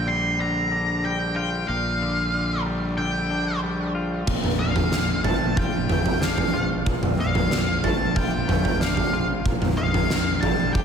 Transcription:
0.00 1.65 A#1 medium
0.00 1.68 A#2 medium
0.00 0.38 D3 soft
0.00 0.71 D4 soft
0.07 1.03 G3 soft
0.07 0.40 C6 medium
0.39 2.00 D3 medium
0.39 1.06 A#5 medium
0.71 2.33 D4 soft
1.04 2.65 G3 medium
1.04 1.35 G5 medium
1.36 2.98 F4 medium
1.36 1.68 G5 medium
1.68 4.24 A#1 medium
1.68 3.30 A#2 medium
1.68 2.62 F5 medium
2.02 2.33 D3 medium
2.34 2.97 D3 medium
2.66 3.62 G3 soft
2.98 4.28 D3 medium
2.98 3.59 G5 medium
3.31 4.28 D4 medium
3.63 4.28 G3 medium
3.95 4.27 F4 medium
4.27 6.82 A#1 medium
4.27 5.92 A#2 medium
4.27 kick medium
4.27 floor tom medium
4.27 crash medium
4.44 floor tom medium
4.44 mid tom medium
4.59 4.90 D3 medium
4.59 5.26 F5 medium
4.76 floor tom medium
4.76 mid tom medium
4.91 6.53 D3 soft
4.91 snare medium
5.24 5.88 A3 medium
5.24 5.58 A5 medium
5.24 floor tom medium
5.56 6.52 F4 medium
5.56 6.24 G5 medium
5.56 kick medium
5.56 floor tom medium
5.89 7.51 A3 soft
5.89 floor tom medium
5.89 mid tom medium
6.06 floor tom medium
6.21 7.83 D4 medium
6.21 6.68 F5 medium
6.21 snare medium
6.38 floor tom medium
6.54 8.15 F4 medium
6.86 9.41 A#1 medium
6.86 8.51 A#2 medium
6.86 kick medium
6.86 floor tom medium
7.03 floor tom medium
7.03 mid tom medium
7.18 7.50 D3 medium
7.18 7.86 F5 medium
7.35 floor tom medium
7.35 mid tom medium
7.51 9.13 D3 soft
7.51 snare medium
7.84 8.47 A3 soft
7.84 8.14 A5 medium
7.84 floor tom medium
8.16 9.12 F4 medium
8.16 8.83 G5 medium
8.16 kick medium
8.16 floor tom medium
8.48 9.45 A3 medium
8.48 floor tom medium
8.48 mid tom medium
8.65 floor tom medium
8.80 9.45 D4 medium
8.80 9.26 F5 medium
8.80 snare medium
8.97 floor tom medium
9.13 9.45 F4 medium
9.45 10.85 A#1 medium
9.45 10.85 A#2 medium
9.45 kick medium
9.45 floor tom medium
9.62 floor tom medium
9.62 mid tom medium
9.77 10.09 D#3 medium
9.77 10.44 F5 medium
9.94 floor tom medium
9.94 mid tom medium
10.10 10.85 D#3 medium
10.10 snare medium
10.41 10.85 G3 medium
10.41 10.73 A5 medium
10.41 floor tom medium
10.73 10.85 G4 medium
10.73 10.85 G5 medium
10.73 kick medium
10.73 floor tom medium

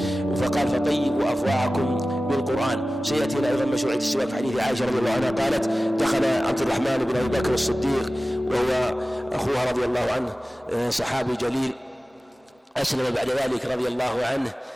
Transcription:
0.00 1.41 F#2 soft
0.00 1.45 D4 medium
0.23 0.61 F#3 soft
0.47 0.86 A3 soft
0.71 1.10 D4 soft
0.96 1.20 E4 soft
1.20 1.45 D4 soft
1.45 3.02 G2 soft
1.45 2.52 B3 medium
1.71 2.13 E3 soft
1.97 2.40 B3 soft
2.24 2.68 D4 soft
2.50 3.06 C#4 medium
2.50 2.79 E4 soft
2.79 3.07 D4 soft
3.06 4.87 A2 soft
3.06 4.49 D4 medium
3.35 3.82 A3 soft
3.65 4.13 D4 soft
3.95 4.45 A3 soft
4.26 4.58 B3 soft
4.58 4.91 A3 soft
4.90 7.11 A2 soft
4.90 7.10 E4 medium
5.25 5.83 G3 soft
5.61 6.21 A3 soft
5.98 6.61 C#4 soft
6.37 6.77 D4 soft
6.76 7.14 C#4 soft
7.12 10.35 D2 soft
7.12 10.34 F#4 soft
7.22 10.43 A2 soft
7.29 10.51 F#3 soft
7.37 10.58 A3 soft
7.44 10.66 D4 soft
7.52 10.74 F#4 soft

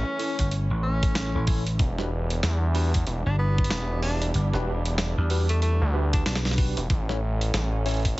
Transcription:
0.00 8.19 E3 medium
0.00 1.75 A3 medium
0.00 0.63 C#4 loud
0.00 1.75 C#4 medium
0.19 0.35 C#4 medium
0.19 0.35 E4 medium
0.19 0.35 A4 medium
0.19 0.35 C#5 medium
0.19 open hi-hat medium
0.39 0.68 G1 loud
0.39 kick medium
0.39 closed hi-hat medium
0.51 closed hi-hat medium
0.70 1.31 A1 medium
0.83 1.47 C#4 medium
1.03 1.30 C#4 medium
1.03 1.30 E4 medium
1.03 1.30 A4 medium
1.03 1.30 C#5 medium
1.03 kick loud
1.03 closed hi-hat medium
1.15 snare loud
1.15 closed hi-hat medium
1.35 1.77 A1 medium
1.35 1.44 C#4 medium
1.35 1.44 E4 medium
1.35 1.44 A4 medium
1.35 1.44 C#5 medium
1.47 1.63 C#4 medium
1.47 1.63 E4 medium
1.47 1.63 A4 medium
1.47 1.63 C#5 medium
1.47 kick loud
1.47 open hi-hat medium
1.67 closed hi-hat medium
1.79 2.41 E1 loud
1.79 6.86 G3 medium
1.79 6.86 B3 medium
1.79 6.86 D4 medium
1.79 kick loud
1.79 closed hi-hat medium
1.98 2.09 D4 medium
1.98 2.09 F#4 medium
1.98 2.09 G4 medium
1.98 2.09 B4 medium
1.98 snare soft
2.30 closed hi-hat medium
2.43 3.05 E2 medium
2.43 snare loud
2.43 closed hi-hat soft
2.75 2.91 D4 medium
2.75 2.91 F#4 medium
2.75 2.91 G4 medium
2.75 2.91 B4 medium
2.75 open hi-hat medium
2.94 kick medium
2.94 closed hi-hat medium
3.07 3.23 E1 loud
3.07 closed hi-hat medium
3.26 3.69 G1 loud
3.26 3.36 D4 medium
3.39 4.00 B3 medium
3.58 kick loud
3.64 closed hi-hat medium
3.71 4.33 E1 loud
3.71 snare loud
3.71 closed hi-hat soft
4.03 4.28 D4 medium
4.03 open hi-hat medium
4.22 closed hi-hat medium
4.34 4.51 G1 loud
4.34 closed hi-hat medium
4.54 5.15 E1 loud
4.54 4.72 D4 medium
4.54 4.72 F#4 medium
4.54 4.72 G4 medium
4.54 4.72 B4 loud
4.54 snare soft
4.86 closed hi-hat medium
4.98 snare loud
4.98 closed hi-hat medium
5.17 5.78 E2 loud
5.30 5.46 D4 medium
5.30 5.46 F#4 medium
5.30 5.46 G4 medium
5.30 5.46 B4 medium
5.30 open hi-hat medium
5.49 5.60 A3 medium
5.49 closed hi-hat medium
5.62 5.88 A3 medium
5.62 closed hi-hat medium
5.82 6.24 D2 loud
5.94 6.55 D4 medium
5.94 6.55 F#4 medium
5.94 6.55 G4 medium
5.94 6.55 B4 loud
6.13 6.22 D4 medium
6.13 kick loud
6.13 closed hi-hat medium
6.26 6.74 B1 loud
6.26 6.38 D4 medium
6.26 snare loud
6.26 closed hi-hat soft
6.35 snare medium
6.45 snare medium
6.51 snare medium
6.58 6.81 D4 medium
6.58 6.81 F#4 medium
6.58 6.81 G4 medium
6.58 6.81 B4 medium
6.58 kick loud
6.58 open hi-hat medium
6.77 6.88 E1 medium
6.77 closed hi-hat medium
6.90 7.52 A1 loud
6.90 8.19 A3 medium
6.90 8.19 C#4 medium
6.90 kick loud
6.90 closed hi-hat medium
7.09 7.19 C#4 medium
7.09 7.19 E4 medium
7.09 7.19 A4 medium
7.09 7.19 C#5 medium
7.09 snare soft
7.41 closed hi-hat medium
7.54 8.16 A1 medium
7.54 snare loud
7.54 closed hi-hat medium
7.86 8.01 C#4 medium
7.86 8.01 E4 medium
7.86 8.01 A4 medium
7.86 8.01 C#5 loud
7.86 open hi-hat medium
7.89 open hi-hat medium
7.91 open hi-hat soft
7.94 open hi-hat soft
7.97 open hi-hat soft
8.00 open hi-hat soft
8.03 kick medium
8.03 closed hi-hat medium
8.03 open hi-hat soft

